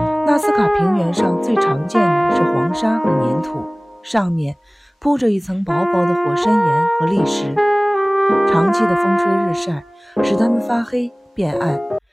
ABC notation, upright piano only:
X:1
M:4/4
L:1/16
Q:"Swing 16ths" 1/4=80
K:Bbdor
V:1 name="Upright piano"
z6 [A,CEFB]6 [A,CEFB]2 z2 | [A,CEFc]2 z12 z2 | z6 [A,DEFB]2 z4 [A,DEFB]2 z2 | z6 [A,DEFc]2 z4 z [Fd] [Af] [Ge] |]